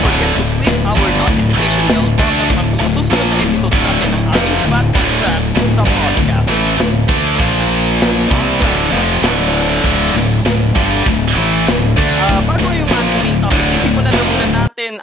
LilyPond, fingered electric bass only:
\new Staff \with { instrumentName = "Fingered electric bass" } { \clef bass \time 4/4 \key d \minor \tempo 4 = 98 d,,8 d,,8 d,,8 g,,8 d,,8 a,,8 d,,8 d,8 | d,,8 d,,8 bes,,8 d,,8 d,,8 d,,8 f,,8 d,,8 | d,,8 d,,8 d,,8 g,,8 d,,8 a,,8 d,,8 d,8 | bes,,4. c,8 d,,8 f,,8 d,,4 |
d,,8 d,,8 d,,8 g,,8 d,,8 a,,8 d,,8 d,8 | d,,8 d,,8 bes,,8 d,,8 d,,8 d,,8 f,,8 d,,8 | }